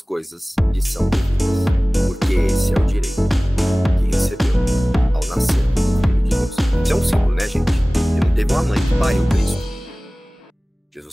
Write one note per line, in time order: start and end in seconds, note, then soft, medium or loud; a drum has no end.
0.57 0.70 F#1 medium
0.57 0.69 F#3 medium
0.57 0.69 A3 medium
0.57 0.70 C#4 medium
0.57 0.70 E4 medium
0.57 0.70 A4 medium
0.57 kick loud
0.85 open hi-hat medium
0.99 1.37 F#1 medium
0.99 1.06 F#3 medium
0.99 1.06 A3 medium
0.99 1.06 C#4 medium
0.99 1.06 E4 medium
0.99 1.06 A4 medium
1.12 kick medium
1.12 snare loud
1.39 1.78 F#2 medium
1.39 1.91 F#3 medium
1.39 1.91 A3 medium
1.39 1.91 C#4 medium
1.39 1.91 E4 medium
1.39 1.92 A4 medium
1.39 open hi-hat medium
1.67 kick loud
1.94 2.06 F#1 medium
1.94 2.06 F#3 medium
1.94 2.06 A3 medium
1.94 2.06 C#4 medium
1.94 2.06 E4 medium
1.94 2.06 B4 medium
1.94 open hi-hat medium
2.22 kick medium
2.22 snare loud
2.35 2.73 F#1 medium
2.35 2.73 F#3 medium
2.35 2.73 A3 medium
2.35 2.73 C#4 medium
2.35 2.73 E4 medium
2.35 2.73 B4 medium
2.49 open hi-hat medium
2.76 2.88 F#1 medium
2.76 2.88 F#3 medium
2.76 2.88 A3 medium
2.76 2.88 C#4 medium
2.76 2.88 E4 medium
2.76 2.88 A4 medium
2.76 kick loud
3.04 open hi-hat loud
3.17 3.55 F#1 medium
3.17 3.24 F#3 medium
3.17 3.24 A3 medium
3.17 3.24 C#4 medium
3.17 3.25 E4 medium
3.17 3.25 A4 medium
3.31 kick loud
3.31 snare loud
3.57 3.96 F#2 medium
3.57 4.09 F#3 medium
3.57 4.09 A3 medium
3.57 4.09 C#4 medium
3.57 4.09 E4 medium
3.57 4.10 A4 medium
3.57 snare medium
3.57 open hi-hat medium
3.85 kick loud
4.00 muted fingered electric bass stroke soft
4.12 4.25 F#1 medium
4.12 4.24 F#3 medium
4.12 4.24 A3 medium
4.12 4.24 C#4 medium
4.12 4.24 E4 medium
4.12 4.24 B4 medium
4.12 open hi-hat loud
4.40 kick loud
4.40 snare loud
4.53 4.91 B1 medium
4.53 4.91 F#3 medium
4.53 4.91 A3 medium
4.53 4.91 B3 medium
4.53 4.91 D#4 medium
4.53 4.92 B4 medium
4.67 open hi-hat medium
4.94 5.06 B1 medium
4.94 5.06 F#3 medium
4.94 5.06 A3 medium
4.94 5.06 B3 medium
4.94 5.06 D#4 medium
4.94 5.06 A4 medium
4.94 kick loud
5.22 open hi-hat loud
5.35 5.73 B1 medium
5.35 5.42 F#3 medium
5.35 5.42 A3 medium
5.35 5.43 B3 medium
5.35 5.43 D#4 medium
5.35 5.43 A4 medium
5.49 kick loud
5.49 snare loud
5.76 6.14 F#1 medium
5.76 6.28 F#3 medium
5.76 6.28 A3 medium
5.76 6.28 B3 medium
5.76 6.28 D#4 medium
5.76 6.28 A4 medium
5.76 open hi-hat medium
6.04 kick loud
6.31 6.43 B1 medium
6.31 6.42 F#3 medium
6.31 6.42 A3 medium
6.31 6.43 B3 medium
6.31 6.43 D#4 medium
6.31 6.43 B4 medium
6.31 open hi-hat loud
6.58 kick loud
6.58 snare loud
6.72 7.10 E1 medium
6.72 7.09 E3 medium
6.72 7.10 G#3 medium
6.72 7.10 B3 medium
6.72 7.10 D#4 medium
6.72 7.10 B4 medium
6.85 open hi-hat medium
7.13 7.25 E1 loud
7.13 7.24 E3 medium
7.13 7.24 G#3 medium
7.13 7.24 B3 medium
7.13 7.25 D#4 medium
7.13 7.25 G#4 medium
7.13 kick loud
7.40 open hi-hat loud
7.54 7.91 E1 medium
7.54 7.61 E3 medium
7.54 7.61 G#3 medium
7.54 7.61 B3 medium
7.54 7.61 D#4 medium
7.54 7.61 G#4 medium
7.67 kick loud
7.67 snare loud
7.94 8.33 E2 medium
7.94 8.46 E3 medium
7.94 8.46 G#3 medium
7.94 8.46 B3 medium
7.94 8.46 D#4 medium
7.94 8.46 G#4 medium
7.94 snare medium
7.94 open hi-hat medium
8.22 kick loud
8.36 muted fingered electric bass stroke soft
8.49 8.87 B1 medium
8.49 8.60 E3 medium
8.49 8.61 G#3 medium
8.49 8.61 B3 medium
8.49 8.61 D#4 medium
8.49 8.61 B4 medium
8.49 open hi-hat loud
8.76 kick loud
8.76 snare loud
8.90 9.28 B1 medium
8.90 9.28 E3 medium
8.90 9.28 G#3 medium
8.90 9.28 B3 medium
8.90 9.28 D#4 medium
8.90 9.28 B4 medium
9.03 open hi-hat medium
9.30 9.56 F#1 medium
9.30 9.51 F#3 medium
9.30 9.51 A3 medium
9.30 9.52 C#4 medium
9.30 9.52 E4 medium
9.30 9.52 A4 medium
9.30 kick loud
9.30 crash medium